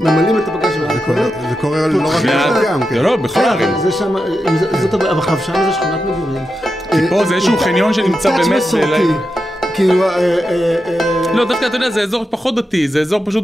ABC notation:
X:1
M:2/4
L:1/16
Q:1/4=110
K:Am
V:1 name="Charango"
[EAcea]2 [EAea] [EAa] [EAea]2 [EAea] [EAa] | [EAcea]2 [EAea] [EAa] [EAea]2 [EAea] [EAa] | [EAcea]2 [EAea] [EAa] [EAea]2 [EAea] [EAa] | [GBdgb]2 [Bdgb] [Bdb] [Bdgb]2 [Bdgb] [Bdb] |
[Acf]2 [Acf] [cf] [Acf]2 [Acf] [cf] | [EGceg]2 [Eceg] [Ecg] [Eceg]2 [Eceg] [Ecg] | [EAcea]2 [EAea] [EAa] [EAea]2 [EAea] [EAa] | [GBdgb]2 [Bdgb] [Bdb] [Bdgb]2 [Bdgb] [Bdb] |
[Acf]2 [Acf] [cf] [Acf]2 [Acf] [cf] | [EAcea]2 [EAea] [EAa] [EAea]2 [EAea] [EAa] | [EAcea]2 [EAea] [EAa] [EAea]2 [EAea] [EAa] |]
V:2 name="Five-string banjo"
G4 A2 A2- | A4 z4 | c2 c2 A4 | G2 G4 z2 |
A2 A2 c2 A2 | G2 G4 z2 | A2 A2 c2 B2- | B3 A B3 z |
c4 A2 A2 | A6 z2 | c4 A4 |]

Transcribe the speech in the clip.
ממלאים את הפגש זה באלכוהול. זה קורה לא רק בבת ים, כן. לא, לא, בכל כן, הערים. זה שם, זה- זאת הבעיה, אבל עכשיו שם זה שכונת מגורים. כי אה, פה זה עם- איזשהו חניון שנמצא באמת כאילו, אה, אה, אה, לא, דווקא אתה יודע, זה אזור פחות דתי, זה אזור פשוט